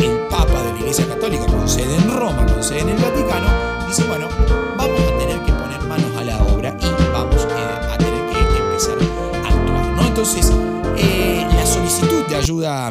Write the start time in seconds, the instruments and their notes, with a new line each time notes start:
Already playing: upright piano A#3 D4 A4, tonewheel organ A#3 F5 A5 D6
0.00 tenor saxophone A4
0.30 upright bass F2, tenor saxophone G4, snare, closed hi-hat
0.39 upright bass F2, upright piano A#3 D4 C5, kick, snare
0.47 baritone saxophone G2, tenor saxophone F4, kick, closed hi-hat
0.80 upright bass D2, upright piano A#3 D4 A4, closed hi-hat
0.86 tenor saxophone F#4
0.93 upright bass A1, tenor saxophone G4, closed hi-hat
0.98 snare
1.14 upright piano A#3 D4 A4
1.29 upright bass E1, tenor saxophone F4, snare, closed hi-hat
1.47 upright bass F1, baritone saxophone F2, upright piano A3 D#4 F4, tenor saxophone D#4, tonewheel organ C5 D#6, kick, closed hi-hat
1.81 tenor saxophone C4, closed hi-hat
1.97 upright piano A3 D#4 F4, tenor saxophone D4, snare, closed hi-hat
2.29 upright bass C2, closed hi-hat
2.39 upright bass A1, upright piano A3 D#4 F4, kick
2.48 kick, closed hi-hat
2.79 upright bass F1, upright piano A3 D#4 F4, tenor saxophone A4, closed hi-hat
2.97 baritone saxophone D#2, tenor saxophone C5, muted upright bass stroke, snare, closed hi-hat
3.14 upright bass G1, upright piano A3 D#4 F4
3.29 upright bass F2, baritone saxophone G2, tenor saxophone A#4, snare, closed hi-hat
3.46 upright bass A#1, baritone saxophone A#2, tonewheel organ A#3 F5 D6, upright piano A#3 D4 A5, kick, closed hi-hat
3.80 upright bass F2, closed hi-hat
3.90 closed hi-hat
3.98 upright piano A#3 D4 A4, tenor saxophone A#4, snare, closed hi-hat
4.30 upright bass F2, tenor saxophone A4, snare, closed hi-hat
4.39 upright bass D2, upright piano A#3 D4 A4, kick, snare
4.47 baritone saxophone F2, tenor saxophone A#4, kick, closed hi-hat
4.80 upright bass A1, upright piano A#3 D4 A4, tenor saxophone C5, closed hi-hat
4.97 upright bass A#1, snare, closed hi-hat
5.14 upright piano A#3 D4 F4
5.30 upright bass D2, tenor saxophone A#4, closed hi-hat
5.48 baritone saxophone D#2, upright bass D#2, upright piano D4 D#4 G4, tonewheel organ D5 G5, kick, closed hi-hat
5.80 upright bass A#2, tenor saxophone G4, closed hi-hat
5.98 upright piano D4 D#4 G4, snare, closed hi-hat
6.14 closed hi-hat
6.31 upright bass A#2, closed hi-hat
6.40 upright bass G2, upright piano D4 D#4 G4, kick
6.48 kick, closed hi-hat
6.81 upright bass D2, tenor saxophone C4, upright piano D4 D#4 G4, closed hi-hat
6.98 upright bass D#2, baritone saxophone G2, snare, closed hi-hat
7.15 upright piano D4 D#4 G4
7.31 upright bass A#1, baritone saxophone A#2, upright piano A#3 D4 A4, tenor saxophone D4, tonewheel organ F5 A5, kick, closed hi-hat
7.49 baritone saxophone A#2, closed hi-hat
7.81 upright bass A#1, closed hi-hat
7.99 upright piano A#3 D4 A4, tenor saxophone F4, snare, closed hi-hat
8.15 closed hi-hat
8.32 upright bass F2, tenor saxophone A4, snare, closed hi-hat
8.41 upright bass F2, upright piano A#3 D4 G4, kick, snare
8.50 baritone saxophone G2, kick, closed hi-hat
8.82 upright bass D2, upright piano A#3 D4 A4, tenor saxophone G4, closed hi-hat
8.99 upright bass A1, tenor saxophone F4, snare, closed hi-hat
9.16 upright piano A#3 D4 C5
9.32 upright bass E1, tenor saxophone F4, snare, closed hi-hat
9.49 upright bass F1, baritone saxophone F2, upright piano A3 D#4 F4, tonewheel organ C5 A5 D#6, kick, closed hi-hat
9.83 upright bass C2, closed hi-hat
10.01 upright piano A3 D#4 F4, snare, closed hi-hat
10.17 closed hi-hat
10.33 upright bass C2, closed hi-hat
10.42 upright bass A1, upright piano A3 D#4 F4, kick
10.51 kick, closed hi-hat
10.83 upright bass F1, upright piano A3 D#4 F4, tenor saxophone C4, closed hi-hat
11.01 upright bass G1, baritone saxophone G2, tenor saxophone D4, snare, closed hi-hat
11.18 upright piano A3 D#4 F4
11.33 upright bass A1, baritone saxophone A2, tenor saxophone F4, closed hi-hat
11.51 upright bass A#1, baritone saxophone A#2, tonewheel organ A#3 F5 A5 D6, upright piano A#3 D4 A4, kick, crash
11.83 upright bass F2, closed hi-hat
12.02 upright piano A#3 D4 A4, tenor saxophone A4, snare, closed hi-hat
12.18 closed hi-hat
12.34 upright bass F2, tenor saxophone G4, closed hi-hat